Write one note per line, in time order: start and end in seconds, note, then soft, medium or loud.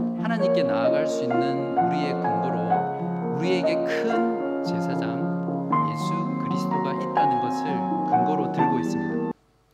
0.00 2.69 A#1 soft
0.18 0.56 F3 soft
0.39 0.79 A#3 soft
0.39 0.87 C#5 medium
0.65 1.02 C#4 soft
0.84 1.24 F4 soft
0.84 1.31 D#5 medium
1.09 1.47 A#4 soft
1.30 1.70 F4 soft
1.30 1.78 F5 medium
1.57 1.94 C#4 soft
1.77 2.17 F3 soft
1.77 2.25 F#5 medium
2.03 2.41 F2 soft
2.24 2.65 F3 soft
2.24 2.73 G#5 medium
2.50 2.73 F2 soft
2.70 5.69 C#2 medium
2.70 3.64 F#5 medium
2.99 3.35 F3 soft
3.21 3.57 A#3 soft
3.44 3.80 C#4 soft
3.63 4.04 F4 soft
3.63 4.12 D#5 medium
3.89 4.28 A#4 soft
4.10 4.54 F4 soft
4.10 5.71 F5 medium
4.40 4.81 C#4 soft
4.65 5.08 F3 soft
4.93 5.36 C#3 soft
5.21 5.63 F3 soft
5.48 5.74 C#3 soft
5.70 8.57 D#2 medium
5.70 6.72 C6 medium
6.00 6.39 F#3 soft
6.25 6.64 C4 soft
6.50 6.88 F#3 soft
6.71 7.11 F#4 soft
6.71 7.20 A#5 medium
6.98 7.35 C5 soft
7.17 7.58 F#4 soft
7.17 8.13 G#5 medium
7.44 7.81 C4 soft
7.68 8.05 F#3 soft
7.91 8.29 D#3 soft
8.12 8.53 F#3 soft
8.12 8.61 F#5 medium
8.38 8.62 D#3 soft
8.57 9.31 E2 medium
8.57 9.31 A5 medium
8.85 9.25 G3 soft
9.09 9.31 A#3 soft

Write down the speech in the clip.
하나님께 나아갈 수 있는 우리의 근거로 우리에게 큰 제사장 예수 그리스도가 있다는 것을 근거로 들고 있습니다.